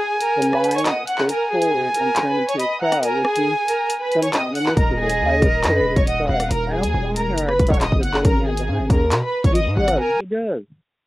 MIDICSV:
0, 0, Header, 1, 5, 480
1, 0, Start_track
1, 0, Tempo, 434783
1, 1424, Time_signature, 4, 2, 24, 8
1, 11267, End_track
2, 0, Start_track
2, 0, Title_t, "Flute"
2, 0, Program_c, 0, 73
2, 0, Note_on_c, 0, 80, 120
2, 899, Note_off_c, 0, 80, 0
2, 944, Note_on_c, 0, 78, 97
2, 1172, Note_off_c, 0, 78, 0
2, 1184, Note_on_c, 0, 78, 81
2, 1412, Note_off_c, 0, 78, 0
2, 1426, Note_on_c, 0, 80, 124
2, 2821, Note_off_c, 0, 80, 0
2, 2864, Note_on_c, 0, 83, 82
2, 3092, Note_off_c, 0, 83, 0
2, 3105, Note_on_c, 0, 82, 81
2, 3333, Note_off_c, 0, 82, 0
2, 3343, Note_on_c, 0, 80, 125
2, 4740, Note_off_c, 0, 80, 0
2, 5264, Note_on_c, 0, 75, 118
2, 6660, Note_off_c, 0, 75, 0
2, 6703, Note_on_c, 0, 78, 97
2, 6932, Note_off_c, 0, 78, 0
2, 6947, Note_on_c, 0, 77, 88
2, 7174, Note_off_c, 0, 77, 0
2, 11023, Note_on_c, 0, 80, 124
2, 11267, Note_off_c, 0, 80, 0
2, 11267, End_track
3, 0, Start_track
3, 0, Title_t, "Violin section"
3, 0, Program_c, 1, 48
3, 0, Note_on_c, 1, 68, 94
3, 0, Note_on_c, 1, 80, 71
3, 197, Note_off_c, 1, 68, 0
3, 201, Note_off_c, 1, 80, 0
3, 224, Note_on_c, 1, 70, 72
3, 233, Note_on_c, 1, 82, 59
3, 563, Note_off_c, 1, 70, 0
3, 568, Note_off_c, 1, 82, 0
3, 584, Note_on_c, 1, 71, 88
3, 593, Note_on_c, 1, 83, 67
3, 788, Note_off_c, 1, 71, 0
3, 793, Note_off_c, 1, 83, 0
3, 825, Note_on_c, 1, 73, 91
3, 834, Note_on_c, 1, 85, 67
3, 927, Note_off_c, 1, 73, 0
3, 932, Note_off_c, 1, 85, 0
3, 949, Note_on_c, 1, 75, 79
3, 958, Note_on_c, 1, 87, 59
3, 1151, Note_off_c, 1, 75, 0
3, 1156, Note_off_c, 1, 87, 0
3, 1180, Note_on_c, 1, 78, 68
3, 1189, Note_on_c, 1, 90, 63
3, 1386, Note_off_c, 1, 78, 0
3, 1391, Note_off_c, 1, 90, 0
3, 1421, Note_on_c, 1, 70, 107
3, 1430, Note_on_c, 1, 82, 76
3, 1626, Note_off_c, 1, 70, 0
3, 1632, Note_off_c, 1, 82, 0
3, 1663, Note_on_c, 1, 68, 88
3, 1672, Note_on_c, 1, 80, 66
3, 2115, Note_off_c, 1, 68, 0
3, 2120, Note_off_c, 1, 80, 0
3, 2149, Note_on_c, 1, 70, 75
3, 2158, Note_on_c, 1, 82, 56
3, 2486, Note_off_c, 1, 70, 0
3, 2490, Note_off_c, 1, 82, 0
3, 2505, Note_on_c, 1, 71, 82
3, 2513, Note_on_c, 1, 83, 66
3, 2709, Note_off_c, 1, 71, 0
3, 2713, Note_off_c, 1, 83, 0
3, 2743, Note_on_c, 1, 73, 87
3, 2752, Note_on_c, 1, 85, 65
3, 2846, Note_off_c, 1, 73, 0
3, 2851, Note_off_c, 1, 85, 0
3, 2859, Note_on_c, 1, 75, 80
3, 2868, Note_on_c, 1, 87, 63
3, 3065, Note_off_c, 1, 75, 0
3, 3070, Note_off_c, 1, 87, 0
3, 3103, Note_on_c, 1, 78, 76
3, 3112, Note_on_c, 1, 90, 57
3, 3308, Note_off_c, 1, 78, 0
3, 3313, Note_off_c, 1, 90, 0
3, 3346, Note_on_c, 1, 70, 99
3, 3355, Note_on_c, 1, 82, 71
3, 3549, Note_off_c, 1, 70, 0
3, 3555, Note_off_c, 1, 82, 0
3, 3588, Note_on_c, 1, 68, 97
3, 3597, Note_on_c, 1, 80, 66
3, 4038, Note_off_c, 1, 68, 0
3, 4042, Note_off_c, 1, 80, 0
3, 4059, Note_on_c, 1, 70, 76
3, 4068, Note_on_c, 1, 82, 56
3, 4400, Note_off_c, 1, 70, 0
3, 4405, Note_off_c, 1, 82, 0
3, 4424, Note_on_c, 1, 71, 81
3, 4432, Note_on_c, 1, 83, 62
3, 4628, Note_off_c, 1, 71, 0
3, 4633, Note_off_c, 1, 83, 0
3, 4665, Note_on_c, 1, 73, 81
3, 4673, Note_on_c, 1, 85, 64
3, 4766, Note_off_c, 1, 73, 0
3, 4771, Note_off_c, 1, 85, 0
3, 4785, Note_on_c, 1, 75, 77
3, 4794, Note_on_c, 1, 87, 66
3, 4989, Note_off_c, 1, 75, 0
3, 4994, Note_off_c, 1, 87, 0
3, 5021, Note_on_c, 1, 78, 72
3, 5030, Note_on_c, 1, 90, 62
3, 5226, Note_off_c, 1, 78, 0
3, 5232, Note_off_c, 1, 90, 0
3, 5255, Note_on_c, 1, 70, 92
3, 5263, Note_on_c, 1, 82, 73
3, 5463, Note_off_c, 1, 70, 0
3, 5468, Note_off_c, 1, 82, 0
3, 5503, Note_on_c, 1, 68, 95
3, 5512, Note_on_c, 1, 80, 70
3, 5955, Note_off_c, 1, 68, 0
3, 5960, Note_off_c, 1, 80, 0
3, 5990, Note_on_c, 1, 70, 79
3, 5999, Note_on_c, 1, 82, 65
3, 6326, Note_off_c, 1, 70, 0
3, 6331, Note_off_c, 1, 82, 0
3, 6346, Note_on_c, 1, 71, 80
3, 6355, Note_on_c, 1, 83, 68
3, 6549, Note_off_c, 1, 71, 0
3, 6554, Note_off_c, 1, 83, 0
3, 6581, Note_on_c, 1, 73, 87
3, 6590, Note_on_c, 1, 85, 62
3, 6685, Note_off_c, 1, 73, 0
3, 6690, Note_off_c, 1, 85, 0
3, 6706, Note_on_c, 1, 75, 76
3, 6714, Note_on_c, 1, 87, 63
3, 6909, Note_off_c, 1, 75, 0
3, 6914, Note_off_c, 1, 87, 0
3, 6943, Note_on_c, 1, 78, 75
3, 6952, Note_on_c, 1, 90, 58
3, 7148, Note_off_c, 1, 78, 0
3, 7153, Note_off_c, 1, 90, 0
3, 7186, Note_on_c, 1, 70, 97
3, 7195, Note_on_c, 1, 82, 77
3, 7389, Note_off_c, 1, 70, 0
3, 7394, Note_off_c, 1, 82, 0
3, 7425, Note_on_c, 1, 68, 92
3, 7434, Note_on_c, 1, 80, 74
3, 7876, Note_off_c, 1, 68, 0
3, 7881, Note_off_c, 1, 80, 0
3, 7906, Note_on_c, 1, 70, 71
3, 7914, Note_on_c, 1, 82, 62
3, 8243, Note_off_c, 1, 70, 0
3, 8248, Note_off_c, 1, 82, 0
3, 8265, Note_on_c, 1, 71, 92
3, 8274, Note_on_c, 1, 83, 69
3, 8469, Note_off_c, 1, 71, 0
3, 8474, Note_off_c, 1, 83, 0
3, 8507, Note_on_c, 1, 73, 90
3, 8516, Note_on_c, 1, 85, 68
3, 8608, Note_off_c, 1, 73, 0
3, 8613, Note_off_c, 1, 85, 0
3, 8630, Note_on_c, 1, 75, 78
3, 8638, Note_on_c, 1, 87, 60
3, 8831, Note_off_c, 1, 75, 0
3, 8836, Note_off_c, 1, 87, 0
3, 8861, Note_on_c, 1, 78, 71
3, 8870, Note_on_c, 1, 90, 62
3, 9067, Note_off_c, 1, 78, 0
3, 9072, Note_off_c, 1, 90, 0
3, 9103, Note_on_c, 1, 70, 107
3, 9111, Note_on_c, 1, 82, 76
3, 9307, Note_off_c, 1, 70, 0
3, 9312, Note_off_c, 1, 82, 0
3, 9344, Note_on_c, 1, 68, 84
3, 9353, Note_on_c, 1, 80, 66
3, 9796, Note_off_c, 1, 68, 0
3, 9800, Note_off_c, 1, 80, 0
3, 9831, Note_on_c, 1, 70, 74
3, 9841, Note_on_c, 1, 82, 58
3, 10167, Note_off_c, 1, 70, 0
3, 10172, Note_off_c, 1, 82, 0
3, 10187, Note_on_c, 1, 71, 87
3, 10196, Note_on_c, 1, 83, 68
3, 10390, Note_off_c, 1, 71, 0
3, 10395, Note_off_c, 1, 83, 0
3, 10425, Note_on_c, 1, 73, 90
3, 10434, Note_on_c, 1, 85, 66
3, 10527, Note_off_c, 1, 73, 0
3, 10532, Note_off_c, 1, 85, 0
3, 10541, Note_on_c, 1, 75, 80
3, 10550, Note_on_c, 1, 87, 62
3, 10746, Note_off_c, 1, 75, 0
3, 10752, Note_off_c, 1, 87, 0
3, 10785, Note_on_c, 1, 78, 77
3, 10793, Note_on_c, 1, 90, 55
3, 10988, Note_off_c, 1, 78, 0
3, 10993, Note_off_c, 1, 90, 0
3, 11028, Note_on_c, 1, 70, 99
3, 11037, Note_on_c, 1, 82, 72
3, 11230, Note_off_c, 1, 70, 0
3, 11235, Note_off_c, 1, 82, 0
3, 11267, End_track
4, 0, Start_track
4, 0, Title_t, "808-style bass"
4, 0, Program_c, 2, 38
4, 5264, Note_on_c, 2, 27, 105
4, 5744, Note_on_c, 2, 39, 96
4, 5760, Note_off_c, 2, 27, 0
4, 5972, Note_off_c, 2, 39, 0
4, 5984, Note_on_c, 2, 27, 105
4, 6224, Note_on_c, 2, 42, 101
4, 6241, Note_off_c, 2, 27, 0
4, 6404, Note_on_c, 2, 27, 96
4, 6421, Note_off_c, 2, 42, 0
4, 6575, Note_off_c, 2, 27, 0
4, 6584, Note_on_c, 2, 27, 105
4, 6930, Note_off_c, 2, 27, 0
4, 6943, Note_on_c, 2, 27, 104
4, 7174, Note_off_c, 2, 27, 0
4, 7183, Note_on_c, 2, 27, 109
4, 7543, Note_on_c, 2, 39, 98
4, 7560, Note_off_c, 2, 27, 0
4, 7658, Note_off_c, 2, 39, 0
4, 7663, Note_on_c, 2, 27, 106
4, 8024, Note_on_c, 2, 30, 103
4, 8041, Note_off_c, 2, 27, 0
4, 8366, Note_off_c, 2, 30, 0
4, 8385, Note_on_c, 2, 27, 107
4, 8498, Note_off_c, 2, 27, 0
4, 8504, Note_on_c, 2, 27, 104
4, 8735, Note_off_c, 2, 27, 0
4, 8744, Note_on_c, 2, 30, 106
4, 9090, Note_off_c, 2, 30, 0
4, 9105, Note_on_c, 2, 32, 109
4, 9584, Note_on_c, 2, 44, 97
4, 9601, Note_off_c, 2, 32, 0
4, 9704, Note_on_c, 2, 32, 102
4, 9720, Note_off_c, 2, 44, 0
4, 9818, Note_off_c, 2, 32, 0
4, 9825, Note_on_c, 2, 39, 106
4, 10064, Note_on_c, 2, 47, 103
4, 10080, Note_off_c, 2, 39, 0
4, 10178, Note_off_c, 2, 47, 0
4, 10425, Note_on_c, 2, 32, 109
4, 10665, Note_on_c, 2, 44, 104
4, 10681, Note_off_c, 2, 32, 0
4, 10779, Note_off_c, 2, 44, 0
4, 10784, Note_on_c, 2, 32, 103
4, 11015, Note_off_c, 2, 32, 0
4, 11267, End_track
5, 0, Start_track
5, 0, Title_t, "Drums"
5, 227, Note_on_c, 9, 42, 76
5, 337, Note_off_c, 9, 42, 0
5, 464, Note_on_c, 9, 42, 91
5, 574, Note_off_c, 9, 42, 0
5, 586, Note_on_c, 9, 37, 65
5, 696, Note_off_c, 9, 37, 0
5, 705, Note_on_c, 9, 42, 63
5, 785, Note_off_c, 9, 42, 0
5, 785, Note_on_c, 9, 42, 61
5, 865, Note_off_c, 9, 42, 0
5, 865, Note_on_c, 9, 42, 58
5, 945, Note_off_c, 9, 42, 0
5, 945, Note_on_c, 9, 42, 75
5, 946, Note_on_c, 9, 39, 112
5, 1056, Note_off_c, 9, 39, 0
5, 1056, Note_off_c, 9, 42, 0
5, 1186, Note_on_c, 9, 42, 81
5, 1296, Note_off_c, 9, 42, 0
5, 1305, Note_on_c, 9, 39, 68
5, 1415, Note_off_c, 9, 39, 0
5, 1425, Note_on_c, 9, 42, 83
5, 1535, Note_off_c, 9, 42, 0
5, 1785, Note_on_c, 9, 42, 81
5, 1895, Note_off_c, 9, 42, 0
5, 2146, Note_on_c, 9, 42, 74
5, 2257, Note_off_c, 9, 42, 0
5, 2384, Note_on_c, 9, 42, 90
5, 2385, Note_on_c, 9, 39, 115
5, 2495, Note_off_c, 9, 42, 0
5, 2496, Note_off_c, 9, 39, 0
5, 2745, Note_on_c, 9, 42, 75
5, 2856, Note_off_c, 9, 42, 0
5, 2866, Note_on_c, 9, 42, 75
5, 2976, Note_off_c, 9, 42, 0
5, 3225, Note_on_c, 9, 37, 66
5, 3225, Note_on_c, 9, 42, 81
5, 3335, Note_off_c, 9, 37, 0
5, 3336, Note_off_c, 9, 42, 0
5, 3345, Note_on_c, 9, 42, 87
5, 3455, Note_off_c, 9, 42, 0
5, 3585, Note_on_c, 9, 37, 100
5, 3695, Note_off_c, 9, 37, 0
5, 3705, Note_on_c, 9, 42, 84
5, 3816, Note_off_c, 9, 42, 0
5, 4066, Note_on_c, 9, 42, 77
5, 4177, Note_off_c, 9, 42, 0
5, 4303, Note_on_c, 9, 42, 91
5, 4414, Note_off_c, 9, 42, 0
5, 4545, Note_on_c, 9, 42, 45
5, 4655, Note_off_c, 9, 42, 0
5, 4664, Note_on_c, 9, 42, 73
5, 4775, Note_off_c, 9, 42, 0
5, 4785, Note_on_c, 9, 39, 107
5, 4785, Note_on_c, 9, 42, 76
5, 4895, Note_off_c, 9, 39, 0
5, 4895, Note_off_c, 9, 42, 0
5, 5025, Note_on_c, 9, 46, 58
5, 5136, Note_off_c, 9, 46, 0
5, 5145, Note_on_c, 9, 39, 67
5, 5255, Note_off_c, 9, 39, 0
5, 5265, Note_on_c, 9, 36, 113
5, 5265, Note_on_c, 9, 42, 83
5, 5375, Note_off_c, 9, 36, 0
5, 5375, Note_off_c, 9, 42, 0
5, 5625, Note_on_c, 9, 42, 85
5, 5735, Note_off_c, 9, 42, 0
5, 5984, Note_on_c, 9, 36, 92
5, 5986, Note_on_c, 9, 42, 76
5, 6094, Note_off_c, 9, 36, 0
5, 6096, Note_off_c, 9, 42, 0
5, 6223, Note_on_c, 9, 42, 93
5, 6224, Note_on_c, 9, 39, 121
5, 6334, Note_off_c, 9, 42, 0
5, 6335, Note_off_c, 9, 39, 0
5, 6584, Note_on_c, 9, 36, 94
5, 6584, Note_on_c, 9, 42, 74
5, 6695, Note_off_c, 9, 36, 0
5, 6695, Note_off_c, 9, 42, 0
5, 6704, Note_on_c, 9, 42, 73
5, 6815, Note_off_c, 9, 42, 0
5, 7064, Note_on_c, 9, 37, 64
5, 7064, Note_on_c, 9, 42, 80
5, 7174, Note_off_c, 9, 37, 0
5, 7175, Note_off_c, 9, 42, 0
5, 7184, Note_on_c, 9, 42, 87
5, 7294, Note_off_c, 9, 42, 0
5, 7544, Note_on_c, 9, 42, 82
5, 7654, Note_off_c, 9, 42, 0
5, 7905, Note_on_c, 9, 42, 77
5, 8016, Note_off_c, 9, 42, 0
5, 8143, Note_on_c, 9, 42, 89
5, 8254, Note_off_c, 9, 42, 0
5, 8265, Note_on_c, 9, 37, 65
5, 8375, Note_off_c, 9, 37, 0
5, 8384, Note_on_c, 9, 42, 61
5, 8385, Note_on_c, 9, 36, 99
5, 8465, Note_off_c, 9, 42, 0
5, 8465, Note_on_c, 9, 42, 60
5, 8495, Note_off_c, 9, 36, 0
5, 8504, Note_on_c, 9, 36, 91
5, 8544, Note_off_c, 9, 42, 0
5, 8544, Note_on_c, 9, 42, 57
5, 8615, Note_off_c, 9, 36, 0
5, 8624, Note_off_c, 9, 42, 0
5, 8624, Note_on_c, 9, 42, 76
5, 8625, Note_on_c, 9, 39, 110
5, 8735, Note_off_c, 9, 39, 0
5, 8735, Note_off_c, 9, 42, 0
5, 8744, Note_on_c, 9, 36, 88
5, 8855, Note_off_c, 9, 36, 0
5, 8865, Note_on_c, 9, 42, 79
5, 8976, Note_off_c, 9, 42, 0
5, 8984, Note_on_c, 9, 39, 64
5, 9095, Note_off_c, 9, 39, 0
5, 9104, Note_on_c, 9, 42, 86
5, 9105, Note_on_c, 9, 36, 117
5, 9215, Note_off_c, 9, 36, 0
5, 9215, Note_off_c, 9, 42, 0
5, 9465, Note_on_c, 9, 42, 82
5, 9575, Note_off_c, 9, 42, 0
5, 9825, Note_on_c, 9, 36, 93
5, 9826, Note_on_c, 9, 42, 74
5, 9935, Note_off_c, 9, 36, 0
5, 9937, Note_off_c, 9, 42, 0
5, 10064, Note_on_c, 9, 42, 95
5, 10065, Note_on_c, 9, 39, 116
5, 10174, Note_off_c, 9, 42, 0
5, 10175, Note_off_c, 9, 39, 0
5, 10425, Note_on_c, 9, 36, 92
5, 10425, Note_on_c, 9, 42, 76
5, 10535, Note_off_c, 9, 36, 0
5, 10535, Note_off_c, 9, 42, 0
5, 10545, Note_on_c, 9, 42, 75
5, 10655, Note_off_c, 9, 42, 0
5, 10905, Note_on_c, 9, 37, 65
5, 10905, Note_on_c, 9, 42, 80
5, 11015, Note_off_c, 9, 37, 0
5, 11016, Note_off_c, 9, 42, 0
5, 11267, End_track
0, 0, End_of_file